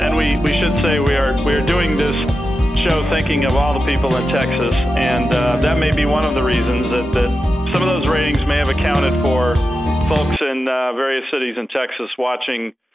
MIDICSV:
0, 0, Header, 1, 6, 480
1, 0, Start_track
1, 0, Tempo, 606061
1, 852, Time_signature, 4, 2, 24, 8
1, 8207, End_track
2, 0, Start_track
2, 0, Title_t, "Soft synth lead"
2, 0, Program_c, 0, 80
2, 0, Note_on_c, 0, 77, 109
2, 366, Note_on_c, 0, 74, 92
2, 378, Note_off_c, 0, 77, 0
2, 849, Note_off_c, 0, 74, 0
2, 852, Note_on_c, 0, 72, 111
2, 1336, Note_on_c, 0, 70, 85
2, 1348, Note_off_c, 0, 72, 0
2, 1814, Note_off_c, 0, 70, 0
2, 3263, Note_on_c, 0, 72, 99
2, 3739, Note_on_c, 0, 77, 121
2, 3751, Note_off_c, 0, 72, 0
2, 4216, Note_on_c, 0, 75, 100
2, 4228, Note_off_c, 0, 77, 0
2, 4706, Note_on_c, 0, 74, 107
2, 4718, Note_off_c, 0, 75, 0
2, 5419, Note_off_c, 0, 74, 0
2, 7090, Note_on_c, 0, 75, 106
2, 7539, Note_off_c, 0, 75, 0
2, 7571, Note_on_c, 0, 81, 105
2, 8056, Note_on_c, 0, 79, 87
2, 8067, Note_off_c, 0, 81, 0
2, 8207, Note_off_c, 0, 79, 0
2, 8207, End_track
3, 0, Start_track
3, 0, Title_t, "Clean electric guitar"
3, 0, Program_c, 1, 27
3, 0, Note_on_c, 1, 67, 89
3, 130, Note_on_c, 1, 63, 73
3, 133, Note_off_c, 1, 67, 0
3, 367, Note_off_c, 1, 63, 0
3, 371, Note_on_c, 1, 62, 90
3, 602, Note_off_c, 1, 62, 0
3, 612, Note_on_c, 1, 62, 71
3, 852, Note_off_c, 1, 62, 0
3, 852, Note_on_c, 1, 67, 87
3, 1091, Note_on_c, 1, 63, 80
3, 1092, Note_off_c, 1, 67, 0
3, 1331, Note_on_c, 1, 65, 87
3, 1332, Note_off_c, 1, 63, 0
3, 1571, Note_off_c, 1, 65, 0
3, 1575, Note_on_c, 1, 63, 76
3, 1811, Note_on_c, 1, 67, 81
3, 1813, Note_off_c, 1, 63, 0
3, 2051, Note_off_c, 1, 67, 0
3, 2055, Note_on_c, 1, 63, 76
3, 2293, Note_off_c, 1, 63, 0
3, 2297, Note_on_c, 1, 62, 84
3, 2527, Note_off_c, 1, 62, 0
3, 2537, Note_on_c, 1, 62, 64
3, 2774, Note_off_c, 1, 62, 0
3, 2777, Note_on_c, 1, 67, 102
3, 3014, Note_off_c, 1, 67, 0
3, 3014, Note_on_c, 1, 63, 72
3, 3253, Note_off_c, 1, 63, 0
3, 3256, Note_on_c, 1, 65, 74
3, 3494, Note_off_c, 1, 65, 0
3, 3495, Note_on_c, 1, 63, 76
3, 3734, Note_off_c, 1, 63, 0
3, 3736, Note_on_c, 1, 67, 83
3, 3974, Note_off_c, 1, 67, 0
3, 3981, Note_on_c, 1, 63, 83
3, 4216, Note_off_c, 1, 63, 0
3, 4217, Note_on_c, 1, 50, 93
3, 4444, Note_off_c, 1, 50, 0
3, 4454, Note_on_c, 1, 50, 65
3, 4693, Note_off_c, 1, 50, 0
3, 4695, Note_on_c, 1, 67, 91
3, 4934, Note_off_c, 1, 67, 0
3, 4936, Note_on_c, 1, 63, 77
3, 5174, Note_off_c, 1, 63, 0
3, 5176, Note_on_c, 1, 65, 79
3, 5414, Note_off_c, 1, 65, 0
3, 5417, Note_on_c, 1, 63, 76
3, 5654, Note_off_c, 1, 63, 0
3, 5655, Note_on_c, 1, 67, 86
3, 5894, Note_off_c, 1, 67, 0
3, 5895, Note_on_c, 1, 63, 78
3, 6130, Note_off_c, 1, 63, 0
3, 6133, Note_on_c, 1, 62, 85
3, 6367, Note_off_c, 1, 62, 0
3, 6377, Note_on_c, 1, 62, 67
3, 6614, Note_off_c, 1, 62, 0
3, 6614, Note_on_c, 1, 67, 95
3, 6853, Note_off_c, 1, 67, 0
3, 6853, Note_on_c, 1, 63, 72
3, 7092, Note_off_c, 1, 63, 0
3, 7095, Note_on_c, 1, 65, 72
3, 7333, Note_off_c, 1, 65, 0
3, 7334, Note_on_c, 1, 63, 78
3, 7572, Note_on_c, 1, 67, 99
3, 7573, Note_off_c, 1, 63, 0
3, 7812, Note_off_c, 1, 67, 0
3, 7813, Note_on_c, 1, 63, 84
3, 8050, Note_off_c, 1, 63, 0
3, 8054, Note_on_c, 1, 62, 92
3, 8207, Note_off_c, 1, 62, 0
3, 8207, End_track
4, 0, Start_track
4, 0, Title_t, "Analog synth pad"
4, 0, Program_c, 2, 89
4, 0, Note_on_c, 2, 53, 88
4, 0, Note_on_c, 2, 55, 73
4, 0, Note_on_c, 2, 58, 66
4, 0, Note_on_c, 2, 65, 89
4, 833, Note_off_c, 2, 65, 0
4, 853, Note_on_c, 2, 67, 94
4, 2740, Note_off_c, 2, 55, 0
4, 2740, Note_off_c, 2, 58, 0
4, 2753, Note_off_c, 2, 67, 0
4, 2769, Note_on_c, 2, 60, 73
4, 2769, Note_on_c, 2, 67, 89
4, 2771, Note_on_c, 2, 57, 70
4, 6579, Note_off_c, 2, 53, 0
4, 6579, Note_off_c, 2, 60, 0
4, 6579, Note_off_c, 2, 67, 0
4, 6580, Note_off_c, 2, 57, 0
4, 6608, Note_on_c, 2, 51, 72
4, 6609, Note_on_c, 2, 55, 77
4, 6609, Note_on_c, 2, 58, 66
4, 6610, Note_on_c, 2, 65, 82
4, 8207, Note_off_c, 2, 51, 0
4, 8207, Note_off_c, 2, 55, 0
4, 8207, Note_off_c, 2, 58, 0
4, 8207, Note_off_c, 2, 65, 0
4, 8207, End_track
5, 0, Start_track
5, 0, Title_t, "Analog synth bass"
5, 0, Program_c, 3, 38
5, 0, Note_on_c, 3, 31, 101
5, 100, Note_off_c, 3, 31, 0
5, 124, Note_on_c, 3, 31, 93
5, 339, Note_off_c, 3, 31, 0
5, 371, Note_on_c, 3, 31, 93
5, 582, Note_off_c, 3, 31, 0
5, 609, Note_on_c, 3, 31, 107
5, 822, Note_off_c, 3, 31, 0
5, 846, Note_on_c, 3, 31, 102
5, 1271, Note_off_c, 3, 31, 0
5, 1329, Note_on_c, 3, 31, 91
5, 1542, Note_off_c, 3, 31, 0
5, 1570, Note_on_c, 3, 31, 95
5, 1782, Note_off_c, 3, 31, 0
5, 1812, Note_on_c, 3, 31, 113
5, 2023, Note_off_c, 3, 31, 0
5, 2051, Note_on_c, 3, 31, 93
5, 2263, Note_off_c, 3, 31, 0
5, 2291, Note_on_c, 3, 31, 89
5, 2503, Note_off_c, 3, 31, 0
5, 2529, Note_on_c, 3, 31, 109
5, 2742, Note_off_c, 3, 31, 0
5, 2770, Note_on_c, 3, 36, 98
5, 3194, Note_off_c, 3, 36, 0
5, 3250, Note_on_c, 3, 36, 112
5, 3462, Note_off_c, 3, 36, 0
5, 3492, Note_on_c, 3, 36, 85
5, 3703, Note_off_c, 3, 36, 0
5, 3733, Note_on_c, 3, 36, 109
5, 3944, Note_off_c, 3, 36, 0
5, 3971, Note_on_c, 3, 36, 85
5, 4182, Note_off_c, 3, 36, 0
5, 4210, Note_on_c, 3, 36, 106
5, 4422, Note_off_c, 3, 36, 0
5, 4447, Note_on_c, 3, 36, 110
5, 4661, Note_off_c, 3, 36, 0
5, 4691, Note_on_c, 3, 36, 106
5, 5114, Note_off_c, 3, 36, 0
5, 5168, Note_on_c, 3, 36, 118
5, 5381, Note_off_c, 3, 36, 0
5, 5408, Note_on_c, 3, 36, 90
5, 5621, Note_off_c, 3, 36, 0
5, 5650, Note_on_c, 3, 36, 117
5, 5862, Note_off_c, 3, 36, 0
5, 5889, Note_on_c, 3, 36, 99
5, 6101, Note_off_c, 3, 36, 0
5, 6124, Note_on_c, 3, 36, 89
5, 6339, Note_off_c, 3, 36, 0
5, 6369, Note_on_c, 3, 36, 109
5, 6581, Note_off_c, 3, 36, 0
5, 6609, Note_on_c, 3, 39, 94
5, 7033, Note_off_c, 3, 39, 0
5, 7088, Note_on_c, 3, 39, 118
5, 7301, Note_off_c, 3, 39, 0
5, 7325, Note_on_c, 3, 39, 96
5, 7539, Note_off_c, 3, 39, 0
5, 7566, Note_on_c, 3, 39, 103
5, 7780, Note_off_c, 3, 39, 0
5, 7806, Note_on_c, 3, 39, 84
5, 8020, Note_off_c, 3, 39, 0
5, 8048, Note_on_c, 3, 39, 102
5, 8207, Note_off_c, 3, 39, 0
5, 8207, End_track
6, 0, Start_track
6, 0, Title_t, "Drums"
6, 246, Note_on_c, 9, 43, 58
6, 326, Note_off_c, 9, 43, 0
6, 366, Note_on_c, 9, 54, 87
6, 367, Note_on_c, 9, 38, 94
6, 446, Note_off_c, 9, 38, 0
6, 446, Note_off_c, 9, 54, 0
6, 606, Note_on_c, 9, 43, 63
6, 606, Note_on_c, 9, 54, 65
6, 685, Note_off_c, 9, 43, 0
6, 685, Note_off_c, 9, 54, 0
6, 844, Note_on_c, 9, 43, 107
6, 844, Note_on_c, 9, 54, 64
6, 847, Note_on_c, 9, 36, 111
6, 923, Note_off_c, 9, 43, 0
6, 923, Note_off_c, 9, 54, 0
6, 926, Note_off_c, 9, 36, 0
6, 1085, Note_on_c, 9, 54, 75
6, 1164, Note_off_c, 9, 54, 0
6, 1207, Note_on_c, 9, 43, 70
6, 1286, Note_off_c, 9, 43, 0
6, 1326, Note_on_c, 9, 38, 108
6, 1326, Note_on_c, 9, 54, 95
6, 1405, Note_off_c, 9, 38, 0
6, 1405, Note_off_c, 9, 54, 0
6, 1567, Note_on_c, 9, 54, 64
6, 1646, Note_off_c, 9, 54, 0
6, 1811, Note_on_c, 9, 36, 92
6, 1811, Note_on_c, 9, 43, 68
6, 1811, Note_on_c, 9, 54, 72
6, 1890, Note_off_c, 9, 36, 0
6, 1891, Note_off_c, 9, 43, 0
6, 1891, Note_off_c, 9, 54, 0
6, 2051, Note_on_c, 9, 36, 79
6, 2130, Note_off_c, 9, 36, 0
6, 2174, Note_on_c, 9, 43, 61
6, 2253, Note_off_c, 9, 43, 0
6, 2293, Note_on_c, 9, 38, 100
6, 2293, Note_on_c, 9, 54, 82
6, 2372, Note_off_c, 9, 54, 0
6, 2373, Note_off_c, 9, 38, 0
6, 2533, Note_on_c, 9, 43, 61
6, 2533, Note_on_c, 9, 54, 67
6, 2612, Note_off_c, 9, 43, 0
6, 2612, Note_off_c, 9, 54, 0
6, 2768, Note_on_c, 9, 43, 105
6, 2768, Note_on_c, 9, 54, 69
6, 2771, Note_on_c, 9, 36, 113
6, 2847, Note_off_c, 9, 43, 0
6, 2847, Note_off_c, 9, 54, 0
6, 2850, Note_off_c, 9, 36, 0
6, 3015, Note_on_c, 9, 54, 62
6, 3094, Note_off_c, 9, 54, 0
6, 3136, Note_on_c, 9, 43, 71
6, 3215, Note_off_c, 9, 43, 0
6, 3253, Note_on_c, 9, 38, 105
6, 3253, Note_on_c, 9, 54, 95
6, 3332, Note_off_c, 9, 38, 0
6, 3332, Note_off_c, 9, 54, 0
6, 3495, Note_on_c, 9, 54, 67
6, 3574, Note_off_c, 9, 54, 0
6, 3734, Note_on_c, 9, 36, 98
6, 3737, Note_on_c, 9, 43, 73
6, 3737, Note_on_c, 9, 54, 72
6, 3814, Note_off_c, 9, 36, 0
6, 3816, Note_off_c, 9, 43, 0
6, 3816, Note_off_c, 9, 54, 0
6, 4096, Note_on_c, 9, 43, 56
6, 4176, Note_off_c, 9, 43, 0
6, 4212, Note_on_c, 9, 54, 79
6, 4213, Note_on_c, 9, 38, 97
6, 4292, Note_off_c, 9, 38, 0
6, 4292, Note_off_c, 9, 54, 0
6, 4452, Note_on_c, 9, 43, 65
6, 4452, Note_on_c, 9, 54, 66
6, 4531, Note_off_c, 9, 43, 0
6, 4531, Note_off_c, 9, 54, 0
6, 4690, Note_on_c, 9, 43, 125
6, 4690, Note_on_c, 9, 54, 64
6, 4691, Note_on_c, 9, 36, 127
6, 4770, Note_off_c, 9, 36, 0
6, 4770, Note_off_c, 9, 43, 0
6, 4770, Note_off_c, 9, 54, 0
6, 4929, Note_on_c, 9, 54, 67
6, 5008, Note_off_c, 9, 54, 0
6, 5053, Note_on_c, 9, 43, 60
6, 5133, Note_off_c, 9, 43, 0
6, 5171, Note_on_c, 9, 38, 113
6, 5171, Note_on_c, 9, 54, 96
6, 5250, Note_off_c, 9, 38, 0
6, 5250, Note_off_c, 9, 54, 0
6, 5412, Note_on_c, 9, 54, 61
6, 5491, Note_off_c, 9, 54, 0
6, 5648, Note_on_c, 9, 43, 67
6, 5648, Note_on_c, 9, 54, 71
6, 5651, Note_on_c, 9, 36, 91
6, 5728, Note_off_c, 9, 43, 0
6, 5728, Note_off_c, 9, 54, 0
6, 5730, Note_off_c, 9, 36, 0
6, 5889, Note_on_c, 9, 36, 90
6, 5968, Note_off_c, 9, 36, 0
6, 6132, Note_on_c, 9, 38, 98
6, 6132, Note_on_c, 9, 54, 82
6, 6211, Note_off_c, 9, 38, 0
6, 6211, Note_off_c, 9, 54, 0
6, 6371, Note_on_c, 9, 43, 68
6, 6371, Note_on_c, 9, 54, 59
6, 6450, Note_off_c, 9, 43, 0
6, 6450, Note_off_c, 9, 54, 0
6, 6609, Note_on_c, 9, 36, 121
6, 6610, Note_on_c, 9, 43, 114
6, 6610, Note_on_c, 9, 54, 71
6, 6688, Note_off_c, 9, 36, 0
6, 6689, Note_off_c, 9, 43, 0
6, 6689, Note_off_c, 9, 54, 0
6, 6847, Note_on_c, 9, 54, 66
6, 6927, Note_off_c, 9, 54, 0
6, 6968, Note_on_c, 9, 43, 63
6, 7047, Note_off_c, 9, 43, 0
6, 7088, Note_on_c, 9, 38, 106
6, 7088, Note_on_c, 9, 54, 99
6, 7167, Note_off_c, 9, 38, 0
6, 7167, Note_off_c, 9, 54, 0
6, 7327, Note_on_c, 9, 54, 64
6, 7406, Note_off_c, 9, 54, 0
6, 7565, Note_on_c, 9, 43, 69
6, 7565, Note_on_c, 9, 54, 71
6, 7568, Note_on_c, 9, 36, 104
6, 7644, Note_off_c, 9, 43, 0
6, 7644, Note_off_c, 9, 54, 0
6, 7647, Note_off_c, 9, 36, 0
6, 7928, Note_on_c, 9, 43, 71
6, 8007, Note_off_c, 9, 43, 0
6, 8046, Note_on_c, 9, 38, 107
6, 8046, Note_on_c, 9, 54, 79
6, 8125, Note_off_c, 9, 54, 0
6, 8126, Note_off_c, 9, 38, 0
6, 8207, End_track
0, 0, End_of_file